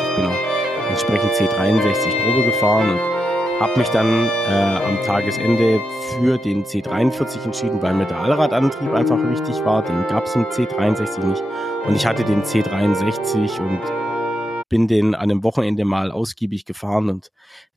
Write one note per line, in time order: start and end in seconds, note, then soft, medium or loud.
0.00 0.75 C3 medium
0.00 0.80 C3 medium
0.00 0.75 C4 medium
0.00 0.76 D#4 medium
0.00 0.29 D#5 loud
0.00 0.29 D#6 loud
0.30 0.46 C5 loud
0.30 0.45 C6 loud
0.46 0.66 D5 loud
0.46 0.65 D6 loud
0.64 0.80 C5 medium
0.64 0.79 C6 loud
0.75 1.75 A#2 medium
0.75 1.75 A#3 medium
0.75 1.75 D4 medium
0.75 1.76 F4 medium
0.80 1.78 A#2 medium
0.80 1.78 D5 loud
0.80 1.80 D6 loud
1.76 2.75 C3 medium
1.76 2.82 C3 medium
1.76 2.75 D#4 medium
1.76 2.76 C5 medium
1.76 2.78 C5 loud
1.76 2.79 C6 loud
2.76 3.76 F3 medium
2.76 3.75 C4 medium
2.76 3.76 F4 medium
2.76 3.77 C5 medium
2.80 3.81 F3 medium
2.80 2.87 A4 medium
2.80 2.96 A5 loud
2.96 3.15 C5 medium
2.96 3.13 C6 medium
3.13 3.47 A#4 medium
3.13 3.48 A#5 loud
3.46 3.62 C5 medium
3.46 3.66 C6 loud
3.63 3.81 D#5 medium
3.63 3.79 D#6 loud
3.76 4.78 A#2 medium
3.76 4.77 A#3 medium
3.76 4.77 F4 medium
3.76 4.78 D5 medium
3.76 4.80 D5 loud
3.76 4.79 D6 loud
3.81 4.84 A#2 medium
4.79 6.49 C3 medium
4.79 6.54 C3 medium
4.79 6.80 D#4 medium
4.79 6.48 C5 loud
4.79 6.81 D#5 medium
4.79 6.48 C6 loud
6.85 7.82 C3 soft
6.85 7.82 C3 medium
6.85 7.82 C4 soft
6.85 7.19 D#4 medium
6.85 7.82 G4 soft
6.85 7.86 D#5 medium
7.17 7.50 F4 medium
7.51 7.85 G4 medium
7.84 8.81 F3 soft
7.84 8.84 F3 medium
7.84 8.81 A3 soft
7.84 8.81 C4 soft
7.84 8.81 F4 soft
7.84 8.19 A4 medium
7.84 8.85 F5 medium
8.17 8.37 A#4 medium
8.36 8.51 G4 medium
8.52 8.71 A4 medium
8.69 8.84 F4 medium
8.85 9.80 D#3 soft
8.85 9.83 D#3 medium
8.85 9.81 A#3 soft
8.85 9.81 D#4 soft
8.85 9.17 G4 medium
8.85 9.81 G4 soft
8.85 9.87 G5 medium
9.17 9.50 F4 medium
9.51 9.84 G4 medium
9.84 10.80 F3 soft
9.84 10.85 F3 medium
9.84 10.80 C4 soft
9.84 10.80 F4 soft
9.84 10.49 A4 medium
9.84 10.83 F5 medium
10.50 10.57 F4 medium
10.69 10.83 G4 medium
10.83 11.79 A#2 soft
10.83 11.84 A#2 medium
10.83 11.79 D4 soft
10.83 11.16 F4 medium
10.83 11.80 F4 soft
10.83 11.85 D5 medium
11.18 11.50 G4 medium
11.50 11.83 A#4 medium
11.83 12.82 A2 medium
11.83 12.78 A2 soft
11.83 12.78 D3 soft
11.83 12.79 F4 soft
11.83 12.17 C5 medium
11.83 12.32 F5 medium
12.16 12.48 D5 medium
12.33 12.85 D#5 medium
12.49 12.81 C5 medium
12.82 14.63 A#2 medium
12.82 13.15 A#4 medium
12.82 13.81 D5 medium
13.16 13.50 G4 medium
13.49 13.65 A4 medium
13.66 13.80 C5 medium
13.81 14.63 A#3 soft
13.81 14.63 D4 soft
13.81 14.63 F4 medium
13.81 14.63 A#4 medium
13.81 14.63 D5 medium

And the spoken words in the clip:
Ich bin auch entsprechend C63 Probe gefahren und habe mich dann äh, am Tagesende für den C43 entschieden, weil mir der Allradantrieb einfach wichtig war. Den gab es im C63 nicht. Und ich hatte den C63 und äh, bin den an einem Wochenende mal ausgiebig gefahren und